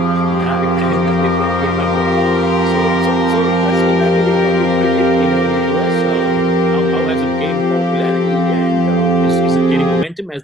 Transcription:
Already playing: F2 F3 C4 G4 G#4 F5
0.53 A#4
5.21 F2 F3
9.54 G#4

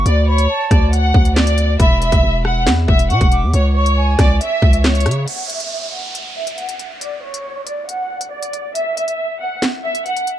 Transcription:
0.06 D2 D5, closed hi-hat
0.27 C#5 B5
0.38 closed hi-hat
0.49 A5
0.71 D2 D5, kick, cross-stick, closed hi-hat
0.93 F#5, closed hi-hat
1.14 D2, kick
1.25 closed hi-hat
1.36 D5, snare, clap
1.47 closed hi-hat
1.58 closed hi-hat
1.80 E1 E5 B5, kick, closed hi-hat
2.01 E5, closed hi-hat
2.12 E1, kick, closed hi-hat
2.23 E1
2.45 F#5, cross-stick
2.67 E2, snare, clap, closed hi-hat
2.88 E1 E5, kick
2.99 closed hi-hat
3.10 B2 F#5 C#6, closed hi-hat
3.21 E1, kick, closed hi-hat
3.32 D6, closed hi-hat
3.43 E2
3.54 C#2 C#5, closed hi-hat
3.75 C#5 C#6
3.86 closed hi-hat
3.97 G#5
4.19 C#2 D5, kick, cross-stick, snare, closed hi-hat
4.41 E5, closed hi-hat
4.62 C#2, kick
4.73 closed hi-hat
4.84 C#5, snare, clap
4.95 closed hi-hat
5.00 closed hi-hat
5.06 C#3, cross-stick, closed hi-hat
5.11 closed hi-hat
5.28 F#5, closed hi-hat, downlifter
5.49 E5, closed hi-hat
5.60 closed hi-hat
5.93 F#5
6.15 closed hi-hat
6.36 E5
6.47 closed hi-hat
6.58 F#5, closed hi-hat
6.69 closed hi-hat
6.79 closed hi-hat
7.01 D5, closed hi-hat
7.23 C#5
7.34 closed hi-hat
7.67 D5, closed hi-hat
7.88 F#5, closed hi-hat
8.21 closed hi-hat
8.32 D5
8.43 closed hi-hat
8.53 closed hi-hat
8.75 E5, closed hi-hat
8.97 E5, closed hi-hat
9.08 closed hi-hat
9.40 F#5
9.62 snare, clap, closed hi-hat
9.84 E5
9.95 closed hi-hat
10.06 F#5, closed hi-hat
10.17 closed hi-hat
10.27 closed hi-hat

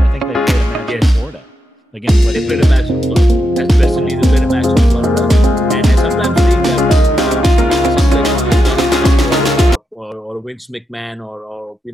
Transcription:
Already playing: G#3 C#4 F4 G#4
0.21 C#4 F4 G#4
0.35 G#3 C#4 F4 G#4, muted clean electric guitar stroke
0.48 muted clean electric guitar stroke, kick, snare, clap
0.75 D#4
0.88 D#4
1.02 kick, snare
2.07 F2 C3 G#3 C4 F4 G#4, kick, snare, closed hi-hat, crash, riser
2.22 closed hi-hat
2.36 A#3
2.49 G#3 C4 F4 G#4, muted clean electric guitar stroke, closed hi-hat
2.61 D#4, muted clean electric guitar stroke, kick, snare, closed hi-hat
2.76 closed hi-hat
2.89 G#3 C4 F4 A#4
3.03 C4, closed hi-hat
3.15 F4, kick, snare, closed hi-hat
3.29 G#3 A#3 C4 F4 G#4, closed hi-hat
3.43 muted clean electric guitar stroke
3.56 C4, closed hi-hat
3.70 muted clean electric guitar stroke, kick, snare, closed hi-hat
3.83 G#3 C4 D#4 F4 G#4, closed hi-hat
3.96 F4
4.10 closed hi-hat
4.22 G#3 A#3 C4 F4 G#4, kick, snare, closed hi-hat, shaker
4.37 closed hi-hat, shaker
4.50 C4, shaker
4.63 G#3 C4 F4 G#4, muted clean electric guitar stroke, closed hi-hat, shaker
4.75 A#3, muted clean electric guitar stroke, kick, snare, closed hi-hat, shaker
4.90 closed hi-hat, shaker
5.03 G#3 C4 D#4 F4 G#4, shaker
5.17 D#4, closed hi-hat, shaker
5.29 G#3, kick, snare, closed hi-hat, shaker
5.43 G#3 C4 F4 G#4, closed hi-hat, shaker
5.57 muted clean electric guitar stroke, shaker
5.70 D#4, closed hi-hat, shaker
5.84 A#3, kick, snare, closed hi-hat, shaker
5.97 G#3 C4 F4 G#4, closed hi-hat, shaker
6.10 muted clean electric guitar stroke, shaker
6.24 C4, closed hi-hat, shaker
6.36 C#2 C#3 G#3 C#4 F4 G#4, kick, snare, closed hi-hat, shaker
6.51 closed hi-hat, shaker
6.64 A#3, snare, open hi-hat, shaker
6.78 G#3 C#4 F4 G#4, muted clean electric guitar stroke, closed hi-hat, shaker
6.89 D#4, muted clean electric guitar stroke, kick, snare, closed hi-hat, tambourine, shaker
7.04 closed hi-hat, shaker
7.18 G#3 C4 C#4 F4 G4, snare, open hi-hat, shaker
7.31 C4, closed hi-hat, shaker
7.43 F4, kick, snare, closed hi-hat, shaker
7.58 G#3 A#3 C#4 F4 A#4, closed hi-hat, shaker
7.70 F4, muted clean electric guitar stroke, snare, open hi-hat, shaker
7.85 C4, closed hi-hat, shaker
7.97 C#4, muted clean electric guitar stroke, kick, snare, closed hi-hat, tambourine, shaker
8.11 G#3 C#4 F4 G#4, closed hi-hat, shaker
8.23 D#4, snare, open hi-hat, shaker
8.38 closed hi-hat, shaker
8.50 G#3 A#3 C#4 F4 G#4, kick, snare, closed hi-hat, shaker
8.65 snare, closed hi-hat, shaker
8.77 C4 F4, snare, open hi-hat, shaker
8.92 G#3 C#4 F4 G#4, muted clean electric guitar stroke, snare, closed hi-hat, shaker
9.03 C#4, muted clean electric guitar stroke, kick, snare, closed hi-hat, tambourine, shaker
9.19 snare, closed hi-hat, shaker
9.30 G#3 C#4 D#4 F4 A#4, snare, open hi-hat, shaker
9.45 C#4, snare, closed hi-hat, shaker
9.57 F4, kick, snare, closed hi-hat, shaker
9.72 G#3 C#4 F4, snare

